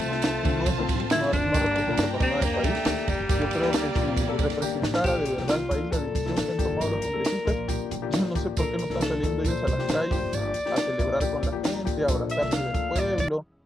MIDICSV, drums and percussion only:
0, 0, Header, 1, 2, 480
1, 0, Start_track
1, 0, Key_signature, -2, "minor"
1, 0, Tempo, 438917
1, 1689, Time_signature, 4, 2, 24, 8
1, 14527, End_track
2, 0, Start_track
2, 0, Title_t, "Drums"
2, 0, Note_on_c, 9, 51, 62
2, 15, Note_on_c, 9, 54, 55
2, 105, Note_off_c, 9, 51, 0
2, 125, Note_off_c, 9, 54, 0
2, 129, Note_on_c, 9, 38, 35
2, 238, Note_off_c, 9, 38, 0
2, 238, Note_on_c, 9, 54, 88
2, 244, Note_on_c, 9, 51, 71
2, 254, Note_on_c, 9, 63, 64
2, 261, Note_on_c, 9, 38, 116
2, 347, Note_off_c, 9, 54, 0
2, 353, Note_off_c, 9, 51, 0
2, 364, Note_off_c, 9, 63, 0
2, 370, Note_off_c, 9, 38, 0
2, 491, Note_on_c, 9, 36, 96
2, 492, Note_on_c, 9, 51, 62
2, 493, Note_on_c, 9, 54, 52
2, 600, Note_off_c, 9, 36, 0
2, 602, Note_off_c, 9, 51, 0
2, 603, Note_off_c, 9, 54, 0
2, 722, Note_on_c, 9, 54, 94
2, 723, Note_on_c, 9, 36, 85
2, 726, Note_on_c, 9, 51, 70
2, 745, Note_on_c, 9, 64, 69
2, 831, Note_off_c, 9, 54, 0
2, 832, Note_off_c, 9, 36, 0
2, 835, Note_off_c, 9, 51, 0
2, 854, Note_off_c, 9, 64, 0
2, 970, Note_on_c, 9, 36, 81
2, 973, Note_on_c, 9, 51, 76
2, 980, Note_on_c, 9, 54, 57
2, 980, Note_on_c, 9, 62, 50
2, 980, Note_on_c, 9, 64, 76
2, 1079, Note_off_c, 9, 36, 0
2, 1083, Note_off_c, 9, 51, 0
2, 1089, Note_off_c, 9, 54, 0
2, 1089, Note_off_c, 9, 62, 0
2, 1089, Note_off_c, 9, 64, 0
2, 1091, Note_on_c, 9, 51, 46
2, 1200, Note_off_c, 9, 51, 0
2, 1202, Note_on_c, 9, 51, 76
2, 1215, Note_on_c, 9, 38, 121
2, 1215, Note_on_c, 9, 63, 75
2, 1218, Note_on_c, 9, 54, 92
2, 1312, Note_off_c, 9, 51, 0
2, 1324, Note_off_c, 9, 38, 0
2, 1325, Note_off_c, 9, 63, 0
2, 1327, Note_off_c, 9, 54, 0
2, 1337, Note_on_c, 9, 38, 38
2, 1446, Note_off_c, 9, 38, 0
2, 1449, Note_on_c, 9, 63, 65
2, 1452, Note_on_c, 9, 36, 82
2, 1455, Note_on_c, 9, 51, 63
2, 1461, Note_on_c, 9, 54, 57
2, 1558, Note_off_c, 9, 63, 0
2, 1562, Note_off_c, 9, 36, 0
2, 1565, Note_off_c, 9, 51, 0
2, 1571, Note_off_c, 9, 54, 0
2, 1682, Note_on_c, 9, 62, 50
2, 1687, Note_on_c, 9, 51, 70
2, 1690, Note_on_c, 9, 36, 108
2, 1695, Note_on_c, 9, 54, 100
2, 1792, Note_off_c, 9, 62, 0
2, 1796, Note_off_c, 9, 51, 0
2, 1799, Note_off_c, 9, 36, 0
2, 1805, Note_off_c, 9, 54, 0
2, 1817, Note_on_c, 9, 51, 38
2, 1920, Note_off_c, 9, 51, 0
2, 1920, Note_on_c, 9, 51, 59
2, 1947, Note_on_c, 9, 54, 48
2, 2029, Note_off_c, 9, 51, 0
2, 2056, Note_off_c, 9, 54, 0
2, 2158, Note_on_c, 9, 51, 74
2, 2164, Note_on_c, 9, 54, 100
2, 2167, Note_on_c, 9, 63, 77
2, 2176, Note_on_c, 9, 38, 114
2, 2268, Note_off_c, 9, 51, 0
2, 2273, Note_off_c, 9, 54, 0
2, 2276, Note_off_c, 9, 63, 0
2, 2285, Note_off_c, 9, 38, 0
2, 2409, Note_on_c, 9, 62, 34
2, 2410, Note_on_c, 9, 36, 105
2, 2411, Note_on_c, 9, 51, 63
2, 2428, Note_on_c, 9, 54, 49
2, 2518, Note_off_c, 9, 62, 0
2, 2520, Note_off_c, 9, 36, 0
2, 2520, Note_off_c, 9, 51, 0
2, 2537, Note_off_c, 9, 54, 0
2, 2641, Note_on_c, 9, 36, 88
2, 2646, Note_on_c, 9, 51, 79
2, 2647, Note_on_c, 9, 54, 93
2, 2750, Note_off_c, 9, 36, 0
2, 2756, Note_off_c, 9, 51, 0
2, 2756, Note_off_c, 9, 54, 0
2, 2884, Note_on_c, 9, 36, 80
2, 2888, Note_on_c, 9, 51, 75
2, 2890, Note_on_c, 9, 54, 57
2, 2898, Note_on_c, 9, 62, 55
2, 2898, Note_on_c, 9, 64, 74
2, 2994, Note_off_c, 9, 36, 0
2, 2998, Note_off_c, 9, 51, 0
2, 2999, Note_off_c, 9, 54, 0
2, 3005, Note_on_c, 9, 51, 48
2, 3008, Note_off_c, 9, 62, 0
2, 3008, Note_off_c, 9, 64, 0
2, 3011, Note_on_c, 9, 38, 39
2, 3114, Note_off_c, 9, 51, 0
2, 3116, Note_on_c, 9, 51, 79
2, 3120, Note_off_c, 9, 38, 0
2, 3129, Note_on_c, 9, 38, 118
2, 3132, Note_on_c, 9, 63, 84
2, 3133, Note_on_c, 9, 54, 96
2, 3225, Note_off_c, 9, 51, 0
2, 3238, Note_off_c, 9, 38, 0
2, 3242, Note_off_c, 9, 63, 0
2, 3243, Note_off_c, 9, 54, 0
2, 3248, Note_on_c, 9, 38, 43
2, 3357, Note_off_c, 9, 38, 0
2, 3364, Note_on_c, 9, 51, 63
2, 3365, Note_on_c, 9, 36, 73
2, 3365, Note_on_c, 9, 63, 58
2, 3382, Note_on_c, 9, 54, 55
2, 3474, Note_off_c, 9, 36, 0
2, 3474, Note_off_c, 9, 51, 0
2, 3474, Note_off_c, 9, 63, 0
2, 3491, Note_off_c, 9, 54, 0
2, 3601, Note_on_c, 9, 51, 73
2, 3602, Note_on_c, 9, 62, 57
2, 3603, Note_on_c, 9, 36, 117
2, 3612, Note_on_c, 9, 54, 101
2, 3711, Note_off_c, 9, 51, 0
2, 3712, Note_off_c, 9, 36, 0
2, 3712, Note_off_c, 9, 62, 0
2, 3721, Note_off_c, 9, 54, 0
2, 3734, Note_on_c, 9, 51, 41
2, 3838, Note_off_c, 9, 51, 0
2, 3838, Note_on_c, 9, 51, 64
2, 3858, Note_on_c, 9, 54, 54
2, 3947, Note_off_c, 9, 51, 0
2, 3962, Note_on_c, 9, 38, 36
2, 3967, Note_off_c, 9, 54, 0
2, 4072, Note_off_c, 9, 38, 0
2, 4077, Note_on_c, 9, 51, 71
2, 4085, Note_on_c, 9, 54, 96
2, 4086, Note_on_c, 9, 63, 70
2, 4094, Note_on_c, 9, 38, 115
2, 4186, Note_off_c, 9, 51, 0
2, 4195, Note_off_c, 9, 54, 0
2, 4196, Note_off_c, 9, 63, 0
2, 4203, Note_off_c, 9, 38, 0
2, 4325, Note_on_c, 9, 36, 101
2, 4329, Note_on_c, 9, 51, 64
2, 4329, Note_on_c, 9, 62, 35
2, 4339, Note_on_c, 9, 54, 52
2, 4435, Note_off_c, 9, 36, 0
2, 4438, Note_off_c, 9, 51, 0
2, 4438, Note_off_c, 9, 62, 0
2, 4448, Note_off_c, 9, 54, 0
2, 4556, Note_on_c, 9, 36, 91
2, 4561, Note_on_c, 9, 54, 87
2, 4564, Note_on_c, 9, 51, 70
2, 4574, Note_on_c, 9, 64, 72
2, 4665, Note_off_c, 9, 36, 0
2, 4671, Note_off_c, 9, 54, 0
2, 4673, Note_off_c, 9, 51, 0
2, 4684, Note_off_c, 9, 64, 0
2, 4799, Note_on_c, 9, 51, 70
2, 4800, Note_on_c, 9, 36, 87
2, 4809, Note_on_c, 9, 54, 53
2, 4816, Note_on_c, 9, 62, 57
2, 4816, Note_on_c, 9, 64, 71
2, 4908, Note_off_c, 9, 51, 0
2, 4909, Note_off_c, 9, 36, 0
2, 4918, Note_off_c, 9, 54, 0
2, 4921, Note_on_c, 9, 51, 49
2, 4926, Note_off_c, 9, 62, 0
2, 4926, Note_off_c, 9, 64, 0
2, 4927, Note_on_c, 9, 38, 39
2, 5030, Note_off_c, 9, 51, 0
2, 5036, Note_off_c, 9, 38, 0
2, 5051, Note_on_c, 9, 54, 100
2, 5056, Note_on_c, 9, 63, 80
2, 5161, Note_off_c, 9, 54, 0
2, 5165, Note_off_c, 9, 63, 0
2, 5286, Note_on_c, 9, 38, 86
2, 5289, Note_on_c, 9, 63, 60
2, 5300, Note_on_c, 9, 54, 62
2, 5396, Note_off_c, 9, 38, 0
2, 5398, Note_off_c, 9, 63, 0
2, 5401, Note_on_c, 9, 38, 95
2, 5410, Note_off_c, 9, 54, 0
2, 5509, Note_on_c, 9, 49, 76
2, 5510, Note_off_c, 9, 38, 0
2, 5517, Note_on_c, 9, 36, 93
2, 5523, Note_on_c, 9, 62, 50
2, 5532, Note_on_c, 9, 54, 84
2, 5619, Note_off_c, 9, 49, 0
2, 5626, Note_off_c, 9, 36, 0
2, 5632, Note_off_c, 9, 62, 0
2, 5641, Note_off_c, 9, 54, 0
2, 5745, Note_on_c, 9, 42, 69
2, 5777, Note_on_c, 9, 54, 47
2, 5855, Note_off_c, 9, 42, 0
2, 5879, Note_on_c, 9, 38, 33
2, 5886, Note_off_c, 9, 54, 0
2, 5988, Note_off_c, 9, 38, 0
2, 5991, Note_on_c, 9, 42, 73
2, 6003, Note_on_c, 9, 54, 88
2, 6006, Note_on_c, 9, 63, 71
2, 6009, Note_on_c, 9, 38, 110
2, 6101, Note_off_c, 9, 42, 0
2, 6112, Note_off_c, 9, 54, 0
2, 6116, Note_off_c, 9, 63, 0
2, 6118, Note_off_c, 9, 38, 0
2, 6245, Note_on_c, 9, 36, 81
2, 6245, Note_on_c, 9, 42, 64
2, 6251, Note_on_c, 9, 54, 47
2, 6354, Note_off_c, 9, 42, 0
2, 6355, Note_off_c, 9, 36, 0
2, 6361, Note_off_c, 9, 54, 0
2, 6478, Note_on_c, 9, 36, 81
2, 6481, Note_on_c, 9, 42, 78
2, 6484, Note_on_c, 9, 54, 80
2, 6588, Note_off_c, 9, 36, 0
2, 6591, Note_off_c, 9, 42, 0
2, 6593, Note_off_c, 9, 54, 0
2, 6726, Note_on_c, 9, 36, 67
2, 6729, Note_on_c, 9, 42, 79
2, 6730, Note_on_c, 9, 62, 43
2, 6730, Note_on_c, 9, 64, 62
2, 6731, Note_on_c, 9, 54, 53
2, 6835, Note_off_c, 9, 36, 0
2, 6838, Note_off_c, 9, 42, 0
2, 6840, Note_off_c, 9, 54, 0
2, 6840, Note_off_c, 9, 62, 0
2, 6840, Note_off_c, 9, 64, 0
2, 6852, Note_on_c, 9, 38, 36
2, 6960, Note_on_c, 9, 42, 82
2, 6961, Note_off_c, 9, 38, 0
2, 6969, Note_on_c, 9, 63, 72
2, 6971, Note_on_c, 9, 54, 87
2, 6973, Note_on_c, 9, 38, 97
2, 7069, Note_off_c, 9, 42, 0
2, 7078, Note_off_c, 9, 63, 0
2, 7081, Note_off_c, 9, 54, 0
2, 7082, Note_off_c, 9, 38, 0
2, 7092, Note_on_c, 9, 38, 37
2, 7201, Note_off_c, 9, 38, 0
2, 7207, Note_on_c, 9, 36, 89
2, 7210, Note_on_c, 9, 42, 69
2, 7214, Note_on_c, 9, 63, 56
2, 7219, Note_on_c, 9, 54, 56
2, 7316, Note_off_c, 9, 36, 0
2, 7319, Note_off_c, 9, 42, 0
2, 7323, Note_off_c, 9, 63, 0
2, 7328, Note_off_c, 9, 54, 0
2, 7447, Note_on_c, 9, 42, 69
2, 7450, Note_on_c, 9, 54, 87
2, 7456, Note_on_c, 9, 62, 44
2, 7556, Note_off_c, 9, 42, 0
2, 7560, Note_off_c, 9, 54, 0
2, 7565, Note_off_c, 9, 62, 0
2, 7676, Note_on_c, 9, 42, 64
2, 7703, Note_on_c, 9, 54, 47
2, 7785, Note_off_c, 9, 42, 0
2, 7812, Note_off_c, 9, 54, 0
2, 7923, Note_on_c, 9, 42, 84
2, 7927, Note_on_c, 9, 54, 86
2, 7931, Note_on_c, 9, 63, 59
2, 7941, Note_on_c, 9, 38, 104
2, 8033, Note_off_c, 9, 42, 0
2, 8036, Note_off_c, 9, 54, 0
2, 8040, Note_off_c, 9, 63, 0
2, 8050, Note_off_c, 9, 38, 0
2, 8173, Note_on_c, 9, 36, 89
2, 8173, Note_on_c, 9, 62, 34
2, 8175, Note_on_c, 9, 42, 73
2, 8188, Note_on_c, 9, 54, 45
2, 8282, Note_off_c, 9, 36, 0
2, 8282, Note_off_c, 9, 62, 0
2, 8285, Note_off_c, 9, 42, 0
2, 8298, Note_off_c, 9, 54, 0
2, 8404, Note_on_c, 9, 36, 74
2, 8406, Note_on_c, 9, 42, 78
2, 8412, Note_on_c, 9, 54, 78
2, 8414, Note_on_c, 9, 64, 63
2, 8514, Note_off_c, 9, 36, 0
2, 8515, Note_off_c, 9, 42, 0
2, 8521, Note_off_c, 9, 54, 0
2, 8523, Note_off_c, 9, 64, 0
2, 8654, Note_on_c, 9, 42, 84
2, 8654, Note_on_c, 9, 62, 44
2, 8654, Note_on_c, 9, 64, 70
2, 8658, Note_on_c, 9, 54, 45
2, 8763, Note_off_c, 9, 42, 0
2, 8763, Note_off_c, 9, 62, 0
2, 8763, Note_off_c, 9, 64, 0
2, 8768, Note_off_c, 9, 54, 0
2, 8886, Note_on_c, 9, 42, 84
2, 8893, Note_on_c, 9, 63, 69
2, 8898, Note_on_c, 9, 38, 109
2, 8899, Note_on_c, 9, 54, 89
2, 8995, Note_off_c, 9, 42, 0
2, 9002, Note_off_c, 9, 63, 0
2, 9008, Note_off_c, 9, 38, 0
2, 9008, Note_off_c, 9, 54, 0
2, 9018, Note_on_c, 9, 38, 35
2, 9128, Note_off_c, 9, 38, 0
2, 9131, Note_on_c, 9, 63, 52
2, 9135, Note_on_c, 9, 36, 72
2, 9135, Note_on_c, 9, 42, 76
2, 9140, Note_on_c, 9, 54, 55
2, 9240, Note_off_c, 9, 63, 0
2, 9245, Note_off_c, 9, 36, 0
2, 9245, Note_off_c, 9, 42, 0
2, 9250, Note_off_c, 9, 54, 0
2, 9363, Note_on_c, 9, 62, 47
2, 9368, Note_on_c, 9, 54, 92
2, 9371, Note_on_c, 9, 42, 87
2, 9373, Note_on_c, 9, 36, 98
2, 9473, Note_off_c, 9, 62, 0
2, 9477, Note_off_c, 9, 54, 0
2, 9481, Note_off_c, 9, 42, 0
2, 9483, Note_off_c, 9, 36, 0
2, 9610, Note_on_c, 9, 42, 68
2, 9627, Note_on_c, 9, 54, 48
2, 9719, Note_off_c, 9, 42, 0
2, 9735, Note_on_c, 9, 38, 33
2, 9736, Note_off_c, 9, 54, 0
2, 9844, Note_off_c, 9, 38, 0
2, 9847, Note_on_c, 9, 63, 64
2, 9852, Note_on_c, 9, 42, 80
2, 9852, Note_on_c, 9, 54, 91
2, 9870, Note_on_c, 9, 38, 99
2, 9956, Note_off_c, 9, 63, 0
2, 9961, Note_off_c, 9, 54, 0
2, 9962, Note_off_c, 9, 42, 0
2, 9979, Note_off_c, 9, 38, 0
2, 10093, Note_on_c, 9, 62, 31
2, 10100, Note_on_c, 9, 36, 88
2, 10104, Note_on_c, 9, 42, 70
2, 10109, Note_on_c, 9, 54, 46
2, 10202, Note_off_c, 9, 62, 0
2, 10209, Note_off_c, 9, 36, 0
2, 10213, Note_off_c, 9, 42, 0
2, 10218, Note_off_c, 9, 54, 0
2, 10330, Note_on_c, 9, 36, 87
2, 10330, Note_on_c, 9, 42, 82
2, 10340, Note_on_c, 9, 54, 82
2, 10439, Note_off_c, 9, 42, 0
2, 10440, Note_off_c, 9, 36, 0
2, 10450, Note_off_c, 9, 54, 0
2, 10576, Note_on_c, 9, 36, 82
2, 10581, Note_on_c, 9, 42, 77
2, 10581, Note_on_c, 9, 62, 49
2, 10581, Note_on_c, 9, 64, 71
2, 10583, Note_on_c, 9, 54, 53
2, 10686, Note_off_c, 9, 36, 0
2, 10690, Note_off_c, 9, 42, 0
2, 10690, Note_off_c, 9, 62, 0
2, 10690, Note_off_c, 9, 64, 0
2, 10692, Note_off_c, 9, 54, 0
2, 10706, Note_on_c, 9, 38, 35
2, 10810, Note_on_c, 9, 42, 88
2, 10816, Note_off_c, 9, 38, 0
2, 10822, Note_on_c, 9, 54, 86
2, 10823, Note_on_c, 9, 38, 105
2, 10823, Note_on_c, 9, 63, 75
2, 10920, Note_off_c, 9, 42, 0
2, 10931, Note_off_c, 9, 54, 0
2, 10932, Note_off_c, 9, 63, 0
2, 10933, Note_off_c, 9, 38, 0
2, 11055, Note_on_c, 9, 63, 55
2, 11056, Note_on_c, 9, 36, 90
2, 11062, Note_on_c, 9, 46, 46
2, 11072, Note_on_c, 9, 54, 61
2, 11165, Note_off_c, 9, 63, 0
2, 11166, Note_off_c, 9, 36, 0
2, 11171, Note_off_c, 9, 46, 0
2, 11181, Note_off_c, 9, 54, 0
2, 11289, Note_on_c, 9, 62, 52
2, 11294, Note_on_c, 9, 54, 86
2, 11298, Note_on_c, 9, 42, 77
2, 11398, Note_off_c, 9, 62, 0
2, 11404, Note_off_c, 9, 54, 0
2, 11408, Note_off_c, 9, 42, 0
2, 11526, Note_on_c, 9, 42, 64
2, 11550, Note_on_c, 9, 54, 47
2, 11635, Note_off_c, 9, 42, 0
2, 11657, Note_on_c, 9, 38, 32
2, 11659, Note_off_c, 9, 54, 0
2, 11767, Note_off_c, 9, 38, 0
2, 11768, Note_on_c, 9, 42, 85
2, 11770, Note_on_c, 9, 54, 85
2, 11776, Note_on_c, 9, 63, 62
2, 11785, Note_on_c, 9, 38, 103
2, 11877, Note_off_c, 9, 42, 0
2, 11879, Note_off_c, 9, 54, 0
2, 11885, Note_off_c, 9, 63, 0
2, 11895, Note_off_c, 9, 38, 0
2, 12017, Note_on_c, 9, 62, 31
2, 12021, Note_on_c, 9, 36, 92
2, 12024, Note_on_c, 9, 42, 73
2, 12034, Note_on_c, 9, 54, 48
2, 12126, Note_off_c, 9, 62, 0
2, 12130, Note_off_c, 9, 36, 0
2, 12134, Note_off_c, 9, 42, 0
2, 12143, Note_off_c, 9, 54, 0
2, 12253, Note_on_c, 9, 36, 81
2, 12257, Note_on_c, 9, 42, 83
2, 12259, Note_on_c, 9, 54, 81
2, 12259, Note_on_c, 9, 64, 64
2, 12363, Note_off_c, 9, 36, 0
2, 12367, Note_off_c, 9, 42, 0
2, 12368, Note_off_c, 9, 54, 0
2, 12369, Note_off_c, 9, 64, 0
2, 12499, Note_on_c, 9, 36, 79
2, 12500, Note_on_c, 9, 54, 55
2, 12504, Note_on_c, 9, 42, 75
2, 12504, Note_on_c, 9, 62, 49
2, 12504, Note_on_c, 9, 64, 66
2, 12608, Note_off_c, 9, 36, 0
2, 12609, Note_off_c, 9, 54, 0
2, 12613, Note_off_c, 9, 42, 0
2, 12613, Note_off_c, 9, 62, 0
2, 12613, Note_off_c, 9, 64, 0
2, 12730, Note_on_c, 9, 42, 78
2, 12740, Note_on_c, 9, 54, 96
2, 12743, Note_on_c, 9, 38, 111
2, 12744, Note_on_c, 9, 63, 67
2, 12839, Note_off_c, 9, 42, 0
2, 12849, Note_off_c, 9, 54, 0
2, 12852, Note_off_c, 9, 38, 0
2, 12854, Note_off_c, 9, 63, 0
2, 12974, Note_on_c, 9, 63, 54
2, 12976, Note_on_c, 9, 54, 57
2, 12979, Note_on_c, 9, 36, 75
2, 12982, Note_on_c, 9, 42, 72
2, 13083, Note_off_c, 9, 63, 0
2, 13086, Note_off_c, 9, 54, 0
2, 13088, Note_off_c, 9, 36, 0
2, 13091, Note_off_c, 9, 42, 0
2, 13213, Note_on_c, 9, 54, 91
2, 13216, Note_on_c, 9, 36, 102
2, 13217, Note_on_c, 9, 42, 85
2, 13217, Note_on_c, 9, 62, 46
2, 13323, Note_off_c, 9, 54, 0
2, 13325, Note_off_c, 9, 36, 0
2, 13326, Note_off_c, 9, 42, 0
2, 13326, Note_off_c, 9, 62, 0
2, 13446, Note_on_c, 9, 42, 61
2, 13461, Note_on_c, 9, 54, 50
2, 13556, Note_off_c, 9, 42, 0
2, 13570, Note_off_c, 9, 54, 0
2, 13574, Note_on_c, 9, 38, 32
2, 13683, Note_off_c, 9, 38, 0
2, 13683, Note_on_c, 9, 42, 85
2, 13693, Note_on_c, 9, 54, 96
2, 13693, Note_on_c, 9, 63, 64
2, 13700, Note_on_c, 9, 38, 109
2, 13792, Note_off_c, 9, 42, 0
2, 13802, Note_off_c, 9, 63, 0
2, 13803, Note_off_c, 9, 54, 0
2, 13809, Note_off_c, 9, 38, 0
2, 13937, Note_on_c, 9, 36, 84
2, 13939, Note_on_c, 9, 42, 71
2, 13939, Note_on_c, 9, 62, 30
2, 13951, Note_on_c, 9, 54, 43
2, 14046, Note_off_c, 9, 36, 0
2, 14048, Note_off_c, 9, 42, 0
2, 14049, Note_off_c, 9, 62, 0
2, 14060, Note_off_c, 9, 54, 0
2, 14167, Note_on_c, 9, 54, 92
2, 14168, Note_on_c, 9, 36, 91
2, 14173, Note_on_c, 9, 42, 84
2, 14277, Note_off_c, 9, 54, 0
2, 14278, Note_off_c, 9, 36, 0
2, 14282, Note_off_c, 9, 42, 0
2, 14414, Note_on_c, 9, 36, 71
2, 14416, Note_on_c, 9, 42, 84
2, 14422, Note_on_c, 9, 62, 48
2, 14422, Note_on_c, 9, 64, 67
2, 14427, Note_on_c, 9, 54, 50
2, 14523, Note_off_c, 9, 36, 0
2, 14525, Note_off_c, 9, 42, 0
2, 14527, Note_off_c, 9, 54, 0
2, 14527, Note_off_c, 9, 62, 0
2, 14527, Note_off_c, 9, 64, 0
2, 14527, End_track
0, 0, End_of_file